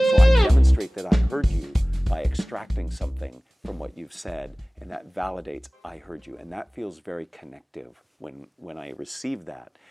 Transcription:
Already playing: C5
0.04 closed hi-hat
0.18 A#1, kick, closed hi-hat
0.37 closed hi-hat
0.49 C2, closed hi-hat
0.67 closed hi-hat
0.80 closed hi-hat
0.98 closed hi-hat
1.12 A#1, snare
1.30 closed hi-hat
1.44 G1, kick, open hi-hat
1.61 snare, closed hi-hat
1.75 F1, kick, closed hi-hat
1.93 snare, closed hi-hat
2.06 kick, closed hi-hat
2.24 C2, kick, closed hi-hat
2.39 snare
2.56 closed hi-hat
2.70 A#1, kick, closed hi-hat
2.87 closed hi-hat
3.01 C2, kick, closed hi-hat
3.19 closed hi-hat
3.32 closed hi-hat
3.51 closed hi-hat
3.64 A#1, snare
3.82 closed hi-hat
3.96 open hi-hat
4.14 snare, closed hi-hat
4.28 F1, kick, closed hi-hat
4.46 snare, closed hi-hat
4.59 kick, closed hi-hat
4.77 C2, closed hi-hat
4.92 snare
5.09 closed hi-hat
5.22 A#1, kick, closed hi-hat
5.41 closed hi-hat
5.54 C2, closed hi-hat
5.73 G#3 G4 C5, closed hi-hat
5.86 A#1, closed hi-hat
6.04 G#1, closed hi-hat
6.18 A#1 G#3 G4 C5, snare
6.35 C2, closed hi-hat
6.49 kick, open hi-hat
6.67 C2, closed hi-hat

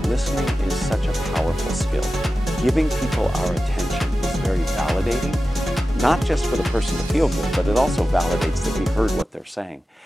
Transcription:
Already playing: C#3 F#4
0.04 F#3 A3 F#4 A4 C#5, kick, closed hi-hat, ride, shaker
0.15 F#1 F#2 C#4, closed hi-hat
0.26 F#1 E3 C#4, open hi-hat, shaker
0.37 F#1 F#3 F#4 A4, shaker
0.48 C#3 C#4, kick, clap, closed hi-hat, ride, shaker
0.59 F#1 G#3 C#4, closed hi-hat
0.70 F#1 F#3 F#4 A4, open hi-hat, shaker
0.81 F#1 F#3 C#4, mid tom, shaker
0.92 F#3 G#4 B4, kick, closed hi-hat, ride, shaker
1.03 F#1 F#2, closed hi-hat, mid tom
1.14 F#1, open hi-hat, shaker
1.25 F#1 F#3, clap, closed hi-hat, shaker
1.36 C#3, kick, clap, closed hi-hat, ride, shaker
1.48 F#2 G#3, closed hi-hat
1.59 F#1 A3, open hi-hat, shaker
1.70 F#1 F#3, shaker
1.80 C#4 A4 C#5 G#5, kick, closed hi-hat, ride, shaker
1.91 F#1 F#2 F#4, closed hi-hat
2.03 F#1 F#3 F#4, open hi-hat, shaker
2.13 F#1 F#3 A4 C#5, closed hi-hat, shaker
2.25 E3 F#4, kick, clap, closed hi-hat, ride, shaker
2.36 F#1 G#3 F#4, closed hi-hat
2.47 F#1 E3 A4 C#5, open hi-hat, shaker
2.58 F#1 F#4, closed hi-hat, mid tom, shaker
2.69 F#3 A4 C#5, kick, closed hi-hat, ride, shaker
2.80 F#1 F#2, clap, closed hi-hat
2.91 F#1 F#4, open hi-hat, shaker
3.02 F#1 F#3, closed hi-hat, shaker
3.13 kick, clap, closed hi-hat, ride, shaker
3.24 F#2 G#3, closed hi-hat
3.35 F#1 E3, open hi-hat, shaker
3.46 F#1 F#3, closed hi-hat, shaker
3.57 F3 G#3 B3 F4 C#5 F5, kick, closed hi-hat, ride, shaker
3.68 F#1 F2 G#4, closed hi-hat
3.79 F#1 F3 G#4, open hi-hat, shaker
3.90 F#1 F3 C#5 F5, closed hi-hat, shaker
4.01 C#3 G#4, kick, clap, closed hi-hat, ride, shaker
4.12 F#1 G#3 G#4, closed hi-hat
4.23 F#1 F3 C#5 F5, open hi-hat, shaker
4.34 F#1 F3 G#4, closed hi-hat, mid tom, shaker
4.45 F3 C#5 F5, kick, closed hi-hat, ride, shaker
4.56 F#1 F2, closed hi-hat, mid tom
4.67 F#1, open hi-hat, shaker
4.78 F#1 F3, clap, closed hi-hat, shaker
4.89 C#3, kick, clap, closed hi-hat, ride, shaker
5.00 F#2 G#3, closed hi-hat
5.11 F#1 G#3, open hi-hat, shaker
5.22 F#1 F3, closed hi-hat, shaker
5.33 C#4 F4 C#5, kick, closed hi-hat, ride, shaker
5.44 F#1 F2 C#4, closed hi-hat
5.55 F#1 F3 C#4, open hi-hat, shaker
5.66 F#1 F3 F4 C#5, closed hi-hat, shaker
5.77 F3 C#4, kick, clap, closed hi-hat, ride, shaker
5.89 F#1 G#3 C#4, closed hi-hat
6.00 F#1 F3 F4 A4, open hi-hat, shaker
6.11 F#1 C#4, closed hi-hat, mid tom, shaker
6.21 F3 F4 G#4, kick, closed hi-hat, ride, reverse cymbal, shaker
6.33 F#1 F2, clap, closed hi-hat
6.44 F#1 F4, open hi-hat, shaker
6.55 G#1 F3, shaker
6.66 kick, clap, closed hi-hat, ride, shaker
6.77 F#1 G#3, closed hi-hat
6.88 F#1 F3, open hi-hat, mid tom, shaker
6.99 F#1 F3, closed hi-hat, shaker
7.10 C#3 F#3 A3 F#4 A4 C#5, kick, closed hi-hat, crash, ride, shaker
7.21 F#1 F#2 C#4, closed hi-hat
7.32 F#1 E3 C#4, open hi-hat, shaker
7.43 F#1 F#3 F#4 A4, closed hi-hat, shaker
7.54 C#3 C#4, kick, clap, closed hi-hat, ride, shaker
7.65 F#1 G#3 C#4, closed hi-hat
7.76 F#1 F#3 F#4 A4, open hi-hat, shaker
7.87 F#1 F#3 C#4, mid tom, shaker
7.98 F#3 G#4 B4, kick, closed hi-hat, ride, shaker
8.09 F#1 F#2, closed hi-hat, mid tom
8.20 F#1, open hi-hat, shaker
8.31 F#1 F#3, clap, closed hi-hat, shaker
8.42 C#3, kick, clap, closed hi-hat, ride, shaker
8.53 F#2 G#3, closed hi-hat
8.64 F#1 A3, open hi-hat, shaker
8.75 F#1 F#3, closed hi-hat, shaker
8.86 C#4 E4 A4 C#5, kick, closed hi-hat, ride, shaker
8.97 F#1 F#2 F#4, closed hi-hat
9.08 F#1 F#3 F#4, open hi-hat, shaker

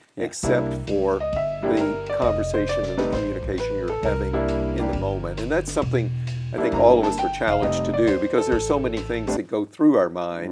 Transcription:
0.43 C2 G3 A#3 D4 E4, kick, ride
0.87 C#2, hi-hat pedal, ride
1.20 D#5
1.32 G1 E5, kick, ride
1.62 G3 A#3 D4 E4 G4
1.77 A#4, cross-stick, hi-hat pedal, ride
2.06 D5, ride
2.22 F1 D#5, kick, ride
2.54 C5
2.68 D5, hi-hat pedal, ride
2.83 snare
2.97 G3 A3 C4 D#4 B4, snare
3.12 A1 C5, kick, snare, ride
3.43 kick
3.58 B4, cross-stick, hi-hat pedal, ride
3.88 A4, ride
4.03 C2 A#4, kick, ride
4.33 G3 A#3 D4 E4
4.48 hi-hat pedal, ride
4.78 G3 A#3 D4 G4, ride
4.93 G1, kick, ride
5.37 cross-stick, hi-hat pedal, ride
5.68 snare
5.82 E1, kick, ride
6.27 hi-hat pedal, ride
6.57 G3 A#3 D4 E4, muted upright bass stroke
6.72 G1 A#5, kick, ride
7.03 A5, snare
7.17 G5, cross-stick, hi-hat pedal, ride
7.47 E1 F5, ride
7.61 F1 G3 A3 C4 D#4 D#5, kick, ride
7.93 D5
8.06 D#2 C5, hi-hat pedal, ride
8.38 A4
8.52 A1, kick, ride
8.97 cross-stick, hi-hat pedal, ride
9.27 G3 A3 C4 D4, ride

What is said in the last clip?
except for the conversation and the communication you're having in the moment. And that's something I think all of us are challenged to do because there are so many things that go through our minds.